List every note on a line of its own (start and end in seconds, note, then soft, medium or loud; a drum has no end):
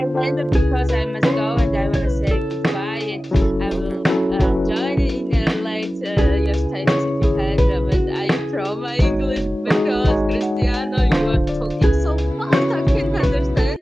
0.00 0.10 D3 medium
0.00 0.11 D4 medium
0.00 0.11 F4 medium
0.00 0.12 C5 loud
0.14 0.44 D3 medium
0.14 0.44 D4 medium
0.14 0.45 F4 medium
0.14 0.46 C5 medium
0.51 1.01 C#2 loud
0.51 1.08 C#3 medium
0.51 1.08 C#4 medium
0.51 1.09 E4 medium
0.51 1.10 B4 medium
0.51 kick loud
0.51 closed hi-hat medium
0.55 0.87 G#4 medium
0.89 1.25 B4 medium
0.89 closed hi-hat medium
1.23 1.51 C#3 medium
1.23 1.52 C#4 medium
1.23 1.52 E4 medium
1.23 1.96 C#5 loud
1.23 finger snap medium
1.23 snare loud
1.23 closed hi-hat medium
1.27 1.53 C#5 medium
1.54 2.60 C#3 medium
1.54 2.61 C#4 medium
1.54 2.61 E4 medium
1.54 2.62 C#5 medium
1.54 kick loud
1.58 1.88 G#1 medium
1.58 closed hi-hat medium
1.93 2.24 B1 medium
1.93 2.31 B4 medium
1.93 kick medium
1.93 closed hi-hat medium
2.27 kick medium
2.27 closed hi-hat medium
2.31 2.66 A4 medium
2.51 closed hi-hat soft
2.65 3.19 G#4 medium
2.65 finger snap loud
2.65 snare loud
2.65 closed hi-hat medium
3.00 closed hi-hat medium
3.24 closed hi-hat soft
3.31 3.89 F#3 medium
3.31 3.90 C#4 medium
3.31 3.90 E4 medium
3.31 kick loud
3.35 3.65 F#1 loud
3.35 3.43 G#4 medium
3.35 closed hi-hat medium
3.42 3.94 A4 loud
3.71 3.89 E1 medium
3.71 closed hi-hat medium
4.05 4.34 F#3 medium
4.05 4.34 C#4 medium
4.05 4.35 E4 medium
4.05 finger snap medium
4.05 snare loud
4.05 closed hi-hat medium
4.10 4.36 A4 loud
4.29 4.34 F#1 soft
4.39 4.70 F#1 loud
4.39 5.44 F#3 medium
4.39 5.45 C#4 medium
4.39 5.46 E4 medium
4.39 kick loud
4.39 closed hi-hat medium
4.44 5.46 B4 medium
4.76 closed hi-hat medium
4.97 kick medium
5.09 closed hi-hat medium
5.33 5.44 G#1 medium
5.33 kick medium
5.33 closed hi-hat soft
5.47 finger snap loud
5.47 snare loud
5.47 closed hi-hat medium
5.83 closed hi-hat medium
6.06 closed hi-hat soft
6.17 6.66 C#2 loud
6.17 6.73 C#3 medium
6.17 6.74 C#4 medium
6.17 6.26 D#4 medium
6.17 6.90 G#4 loud
6.17 kick loud
6.17 closed hi-hat medium
6.21 6.75 B4 medium
6.26 6.78 E4 medium
6.54 closed hi-hat medium
6.84 7.14 C#3 medium
6.84 7.15 C#4 medium
6.84 7.16 E4 medium
6.84 7.60 C#5 loud
6.84 finger snap medium
6.84 snare loud
6.88 7.16 G#4 medium
6.88 closed hi-hat medium
7.21 7.61 G#1 medium
7.21 8.26 C#3 medium
7.21 8.26 C#4 medium
7.21 8.27 E4 medium
7.21 8.28 G#4 medium
7.21 kick loud
7.21 closed hi-hat medium
7.58 7.89 B1 medium
7.58 7.91 B4 loud
7.58 kick loud
7.58 closed hi-hat medium
7.92 8.30 F#4 medium
7.92 kick medium
7.92 closed hi-hat medium
8.16 closed hi-hat soft
8.29 8.83 G#4 medium
8.29 finger snap loud
8.29 snare loud
8.29 closed hi-hat medium
8.65 closed hi-hat medium
8.88 closed hi-hat soft
8.99 9.30 G#1 loud
8.99 9.56 G#3 medium
8.99 9.57 D#4 medium
8.99 kick loud
8.99 closed hi-hat medium
9.04 9.58 F#4 medium
9.04 9.58 C#5 loud
9.36 9.54 F#1 medium
9.36 closed hi-hat medium
9.67 9.97 G#3 medium
9.67 9.98 D#4 medium
9.67 9.99 F#4 medium
9.67 finger snap medium
9.67 snare loud
9.71 9.99 G#4 loud
9.71 closed hi-hat medium
9.94 9.99 G#1 soft
10.04 10.35 G#1 medium
10.04 11.10 G#3 medium
10.04 11.11 D#4 medium
10.04 kick loud
10.04 closed hi-hat medium
10.09 11.11 F#4 medium
10.09 11.12 C#5 loud
10.09 10.40 G#5 medium
10.31 closed hi-hat soft
10.41 10.74 F#5 medium
10.41 closed hi-hat medium
10.62 kick medium
10.74 10.97 G#5 medium
10.74 closed hi-hat medium
10.97 11.09 A1 loud
10.97 11.11 F#5 medium
10.97 kick medium
10.97 closed hi-hat soft
11.09 11.71 D1 medium
11.09 11.70 D3 medium
11.09 11.71 D4 medium
11.09 11.72 F4 medium
11.09 11.72 C5 loud
11.09 11.44 F5 medium
11.09 finger snap loud
11.09 snare loud
11.14 closed hi-hat medium
11.34 kick medium
11.47 11.81 D5 medium
11.47 closed hi-hat medium
11.70 closed hi-hat soft
11.81 12.31 C#2 loud
11.81 12.37 C#3 medium
11.81 13.76 C#3 medium
11.81 13.76 E3 medium
11.81 13.76 B3 medium
11.81 12.38 C#4 medium
11.81 13.76 E4 medium
11.81 12.39 E4 medium
11.81 12.55 G#4 loud
11.81 12.39 B4 medium
11.81 kick loud
11.81 closed hi-hat medium
12.18 closed hi-hat medium
12.50 12.79 C#3 medium
12.50 12.80 C#4 medium
12.50 12.81 E4 medium
12.50 13.14 C#5 loud
12.50 finger snap medium
12.50 snare loud
12.54 12.82 F#4 medium
12.54 closed hi-hat medium
12.87 13.17 G#1 medium
12.87 13.76 C#3 medium
12.87 13.76 C#4 medium
12.87 12.96 D#4 soft
12.87 13.76 C#5 medium
12.87 kick loud
12.87 closed hi-hat medium
12.96 13.76 E4 medium
13.20 13.53 B1 medium
13.20 13.58 B4 loud
13.20 13.24 C#5 medium
13.20 kick medium
13.20 closed hi-hat medium
13.57 13.76 A4 medium
13.57 kick medium
13.57 closed hi-hat medium